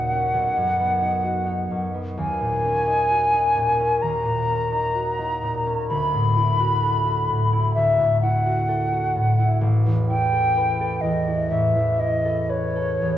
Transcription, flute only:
0, 0, Header, 1, 2, 480
1, 0, Start_track
1, 0, Tempo, 918836
1, 1143, Time_signature, 4, 2, 24, 8
1, 2103, Tempo, 931677
1, 4983, Tempo, 944882
1, 5943, Tempo, 1001669
1, 6741, End_track
2, 0, Start_track
2, 0, Title_t, "Flute"
2, 0, Program_c, 0, 73
2, 0, Note_on_c, 0, 78, 55
2, 1001, Note_off_c, 0, 78, 0
2, 1144, Note_on_c, 0, 80, 72
2, 2100, Note_on_c, 0, 82, 58
2, 2108, Note_off_c, 0, 80, 0
2, 3056, Note_off_c, 0, 82, 0
2, 3060, Note_on_c, 0, 83, 72
2, 4007, Note_off_c, 0, 83, 0
2, 4019, Note_on_c, 0, 76, 56
2, 4258, Note_off_c, 0, 76, 0
2, 4261, Note_on_c, 0, 78, 55
2, 4966, Note_off_c, 0, 78, 0
2, 5220, Note_on_c, 0, 79, 60
2, 5693, Note_on_c, 0, 75, 52
2, 5701, Note_off_c, 0, 79, 0
2, 5942, Note_on_c, 0, 76, 47
2, 5949, Note_off_c, 0, 75, 0
2, 6177, Note_on_c, 0, 75, 54
2, 6184, Note_off_c, 0, 76, 0
2, 6418, Note_on_c, 0, 73, 52
2, 6425, Note_off_c, 0, 75, 0
2, 6741, Note_off_c, 0, 73, 0
2, 6741, End_track
0, 0, End_of_file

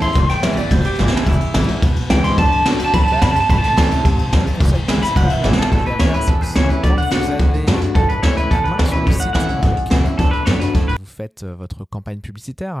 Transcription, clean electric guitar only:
0, 0, Header, 1, 2, 480
1, 0, Start_track
1, 0, Key_signature, 3, "major"
1, 0, Tempo, 278681
1, 276, Time_signature, 4, 2, 24, 8
1, 18888, End_track
2, 0, Start_track
2, 0, Title_t, "Clean electric guitar"
2, 0, Program_c, 0, 27
2, 34, Note_on_c, 0, 84, 117
2, 500, Note_off_c, 0, 84, 0
2, 511, Note_on_c, 0, 79, 104
2, 758, Note_off_c, 0, 79, 0
2, 758, Note_on_c, 0, 76, 85
2, 989, Note_off_c, 0, 76, 0
2, 989, Note_on_c, 0, 74, 88
2, 1236, Note_off_c, 0, 74, 0
2, 1236, Note_on_c, 0, 72, 125
2, 1467, Note_off_c, 0, 72, 0
2, 1472, Note_on_c, 0, 67, 99
2, 1719, Note_off_c, 0, 67, 0
2, 1719, Note_on_c, 0, 64, 98
2, 1956, Note_off_c, 0, 64, 0
2, 1956, Note_on_c, 0, 62, 95
2, 2190, Note_off_c, 0, 62, 0
2, 2190, Note_on_c, 0, 64, 111
2, 3120, Note_off_c, 0, 64, 0
2, 3622, Note_on_c, 0, 79, 100
2, 3858, Note_off_c, 0, 79, 0
2, 3861, Note_on_c, 0, 84, 114
2, 4097, Note_off_c, 0, 84, 0
2, 4110, Note_on_c, 0, 81, 122
2, 4573, Note_off_c, 0, 81, 0
2, 4900, Note_on_c, 0, 81, 109
2, 5058, Note_off_c, 0, 81, 0
2, 5069, Note_on_c, 0, 83, 111
2, 5222, Note_off_c, 0, 83, 0
2, 5229, Note_on_c, 0, 81, 104
2, 5370, Note_off_c, 0, 81, 0
2, 5390, Note_on_c, 0, 81, 106
2, 5541, Note_off_c, 0, 81, 0
2, 5548, Note_on_c, 0, 83, 96
2, 5697, Note_off_c, 0, 83, 0
2, 5704, Note_on_c, 0, 81, 105
2, 5841, Note_off_c, 0, 81, 0
2, 5861, Note_on_c, 0, 81, 100
2, 6024, Note_off_c, 0, 81, 0
2, 6024, Note_on_c, 0, 83, 109
2, 6167, Note_off_c, 0, 83, 0
2, 6174, Note_on_c, 0, 81, 98
2, 6317, Note_off_c, 0, 81, 0
2, 6338, Note_on_c, 0, 81, 115
2, 7734, Note_off_c, 0, 81, 0
2, 8655, Note_on_c, 0, 83, 106
2, 8889, Note_off_c, 0, 83, 0
2, 8897, Note_on_c, 0, 78, 108
2, 9142, Note_off_c, 0, 78, 0
2, 9142, Note_on_c, 0, 76, 91
2, 9372, Note_off_c, 0, 76, 0
2, 9372, Note_on_c, 0, 73, 93
2, 9608, Note_off_c, 0, 73, 0
2, 9612, Note_on_c, 0, 69, 105
2, 9839, Note_off_c, 0, 69, 0
2, 9860, Note_on_c, 0, 69, 94
2, 10094, Note_off_c, 0, 69, 0
2, 10101, Note_on_c, 0, 71, 97
2, 10323, Note_off_c, 0, 71, 0
2, 10337, Note_on_c, 0, 73, 79
2, 10577, Note_on_c, 0, 71, 79
2, 10585, Note_off_c, 0, 73, 0
2, 10809, Note_off_c, 0, 71, 0
2, 10809, Note_on_c, 0, 69, 92
2, 11053, Note_off_c, 0, 69, 0
2, 11053, Note_on_c, 0, 71, 90
2, 11284, Note_off_c, 0, 71, 0
2, 11291, Note_on_c, 0, 73, 94
2, 11535, Note_off_c, 0, 73, 0
2, 11535, Note_on_c, 0, 71, 96
2, 11770, Note_on_c, 0, 74, 89
2, 11786, Note_off_c, 0, 71, 0
2, 11999, Note_off_c, 0, 74, 0
2, 12019, Note_on_c, 0, 78, 96
2, 12234, Note_off_c, 0, 78, 0
2, 12255, Note_on_c, 0, 78, 94
2, 13393, Note_off_c, 0, 78, 0
2, 13687, Note_on_c, 0, 69, 85
2, 13933, Note_on_c, 0, 71, 84
2, 13945, Note_off_c, 0, 69, 0
2, 14161, Note_off_c, 0, 71, 0
2, 14167, Note_on_c, 0, 73, 90
2, 14410, Note_off_c, 0, 73, 0
2, 14417, Note_on_c, 0, 71, 90
2, 14651, Note_on_c, 0, 69, 95
2, 14671, Note_off_c, 0, 71, 0
2, 14883, Note_on_c, 0, 71, 86
2, 14908, Note_off_c, 0, 69, 0
2, 15120, Note_off_c, 0, 71, 0
2, 15120, Note_on_c, 0, 73, 98
2, 15353, Note_off_c, 0, 73, 0
2, 15360, Note_on_c, 0, 71, 87
2, 15604, Note_off_c, 0, 71, 0
2, 15604, Note_on_c, 0, 73, 91
2, 15844, Note_on_c, 0, 78, 100
2, 15866, Note_off_c, 0, 73, 0
2, 16053, Note_off_c, 0, 78, 0
2, 16073, Note_on_c, 0, 78, 96
2, 17227, Note_off_c, 0, 78, 0
2, 17528, Note_on_c, 0, 69, 79
2, 17752, Note_off_c, 0, 69, 0
2, 17759, Note_on_c, 0, 71, 86
2, 18001, Note_off_c, 0, 71, 0
2, 18008, Note_on_c, 0, 73, 75
2, 18256, Note_off_c, 0, 73, 0
2, 18256, Note_on_c, 0, 71, 89
2, 18490, Note_off_c, 0, 71, 0
2, 18490, Note_on_c, 0, 69, 91
2, 18732, Note_off_c, 0, 69, 0
2, 18739, Note_on_c, 0, 71, 88
2, 18888, Note_off_c, 0, 71, 0
2, 18888, End_track
0, 0, End_of_file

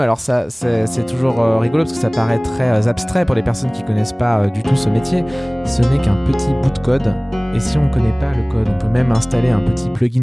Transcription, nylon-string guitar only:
0, 0, Header, 1, 2, 480
1, 0, Start_track
1, 0, Tempo, 668896
1, 448, Time_signature, 6, 3, 24, 8
1, 7145, End_track
2, 0, Start_track
2, 0, Title_t, "Nylon-string guitar"
2, 0, Program_c, 0, 24
2, 441, Note_on_c, 0, 41, 54
2, 684, Note_on_c, 0, 53, 48
2, 932, Note_on_c, 0, 68, 51
2, 1174, Note_on_c, 0, 60, 43
2, 1407, Note_off_c, 0, 68, 0
2, 1410, Note_on_c, 0, 65, 47
2, 1530, Note_off_c, 0, 65, 0
2, 1530, Note_on_c, 0, 68, 36
2, 1642, Note_off_c, 0, 68, 0
2, 1650, Note_on_c, 0, 68, 43
2, 1862, Note_off_c, 0, 68, 0
2, 1865, Note_off_c, 0, 60, 0
2, 1887, Note_off_c, 0, 41, 0
2, 1889, Note_off_c, 0, 53, 0
2, 1890, Note_on_c, 0, 42, 52
2, 2131, Note_on_c, 0, 54, 49
2, 2377, Note_on_c, 0, 61, 49
2, 2613, Note_on_c, 0, 58, 46
2, 2855, Note_on_c, 0, 66, 49
2, 3090, Note_off_c, 0, 61, 0
2, 3099, Note_on_c, 0, 61, 48
2, 3303, Note_off_c, 0, 42, 0
2, 3303, Note_off_c, 0, 54, 0
2, 3305, Note_off_c, 0, 66, 0
2, 3307, Note_off_c, 0, 61, 0
2, 3330, Note_on_c, 0, 41, 64
2, 3333, Note_off_c, 0, 58, 0
2, 3335, Note_on_c, 0, 53, 49
2, 3338, Note_on_c, 0, 60, 48
2, 3344, Note_on_c, 0, 68, 54
2, 3568, Note_off_c, 0, 60, 0
2, 3577, Note_on_c, 0, 60, 49
2, 3807, Note_off_c, 0, 53, 0
2, 3816, Note_on_c, 0, 53, 56
2, 4052, Note_off_c, 0, 60, 0
2, 4055, Note_on_c, 0, 58, 48
2, 4179, Note_off_c, 0, 58, 0
2, 4179, Note_on_c, 0, 60, 45
2, 4288, Note_off_c, 0, 53, 0
2, 4297, Note_on_c, 0, 53, 51
2, 4533, Note_off_c, 0, 68, 0
2, 4541, Note_on_c, 0, 68, 55
2, 4748, Note_off_c, 0, 68, 0
2, 4770, Note_off_c, 0, 41, 0
2, 4773, Note_on_c, 0, 42, 65
2, 4774, Note_off_c, 0, 53, 0
2, 4775, Note_off_c, 0, 60, 0
2, 5022, Note_on_c, 0, 58, 49
2, 5255, Note_on_c, 0, 54, 57
2, 5490, Note_off_c, 0, 58, 0
2, 5499, Note_on_c, 0, 58, 51
2, 5723, Note_off_c, 0, 54, 0
2, 5731, Note_on_c, 0, 54, 55
2, 5978, Note_on_c, 0, 61, 49
2, 6182, Note_off_c, 0, 42, 0
2, 6182, Note_off_c, 0, 54, 0
2, 6185, Note_off_c, 0, 61, 0
2, 6208, Note_on_c, 0, 41, 64
2, 6214, Note_off_c, 0, 58, 0
2, 6448, Note_on_c, 0, 58, 52
2, 6564, Note_off_c, 0, 58, 0
2, 6564, Note_on_c, 0, 60, 45
2, 6688, Note_on_c, 0, 53, 60
2, 7145, Note_off_c, 0, 41, 0
2, 7145, Note_off_c, 0, 53, 0
2, 7145, Note_off_c, 0, 60, 0
2, 7145, End_track
0, 0, End_of_file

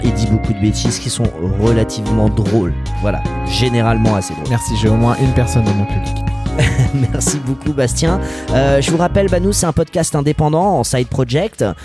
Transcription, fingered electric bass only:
0, 0, Header, 1, 3, 480
1, 0, Start_track
1, 0, Tempo, 801710
1, 29, Time_signature, 4, 2, 24, 8
1, 5753, End_track
2, 0, Start_track
2, 0, Title_t, "Fingered electric bass"
2, 0, Program_c, 0, 33
2, 30, Note_on_c, 0, 35, 84
2, 241, Note_off_c, 0, 35, 0
2, 408, Note_on_c, 0, 34, 72
2, 501, Note_off_c, 0, 34, 0
2, 885, Note_on_c, 0, 35, 71
2, 979, Note_off_c, 0, 35, 0
2, 993, Note_on_c, 0, 36, 85
2, 1105, Note_off_c, 0, 36, 0
2, 1237, Note_on_c, 0, 34, 76
2, 1444, Note_off_c, 0, 34, 0
2, 1603, Note_on_c, 0, 36, 75
2, 1698, Note_off_c, 0, 36, 0
2, 1714, Note_on_c, 0, 32, 75
2, 1923, Note_off_c, 0, 32, 0
2, 1950, Note_on_c, 0, 34, 95
2, 2161, Note_off_c, 0, 34, 0
2, 2322, Note_on_c, 0, 32, 75
2, 2418, Note_off_c, 0, 32, 0
2, 2799, Note_on_c, 0, 34, 69
2, 2896, Note_off_c, 0, 34, 0
2, 2914, Note_on_c, 0, 30, 84
2, 3026, Note_off_c, 0, 30, 0
2, 3147, Note_on_c, 0, 28, 75
2, 3359, Note_off_c, 0, 28, 0
2, 3527, Note_on_c, 0, 32, 72
2, 3621, Note_off_c, 0, 32, 0
2, 3635, Note_on_c, 0, 32, 81
2, 3844, Note_off_c, 0, 32, 0
2, 3870, Note_on_c, 0, 35, 88
2, 4081, Note_off_c, 0, 35, 0
2, 4242, Note_on_c, 0, 34, 77
2, 4338, Note_off_c, 0, 34, 0
2, 4729, Note_on_c, 0, 35, 62
2, 4822, Note_off_c, 0, 35, 0
2, 4835, Note_on_c, 0, 36, 89
2, 4946, Note_off_c, 0, 36, 0
2, 5079, Note_on_c, 0, 34, 76
2, 5286, Note_off_c, 0, 34, 0
2, 5450, Note_on_c, 0, 37, 72
2, 5542, Note_off_c, 0, 37, 0
2, 5557, Note_on_c, 0, 32, 74
2, 5753, Note_off_c, 0, 32, 0
2, 5753, End_track
3, 0, Start_track
3, 0, Title_t, "Muted fingered electric bass strokes"
3, 748, Note_on_c, 9, 29, 40
3, 807, Note_off_c, 9, 29, 0
3, 2671, Note_on_c, 9, 29, 43
3, 2731, Note_off_c, 9, 29, 0
3, 4590, Note_on_c, 9, 29, 38
3, 4650, Note_off_c, 9, 29, 0
3, 4968, Note_on_c, 9, 29, 39
3, 5028, Note_off_c, 9, 29, 0
3, 5753, End_track
0, 0, End_of_file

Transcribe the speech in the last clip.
Il dit beaucoup de bêtises qui sont relativement drôles. Voilà, généralement assez drôles. Merci, j'ai au moins une personne dans mon public. Merci beaucoup Bastien. Euh, je vous rappelle, Banous, c'est un podcast indépendant en side project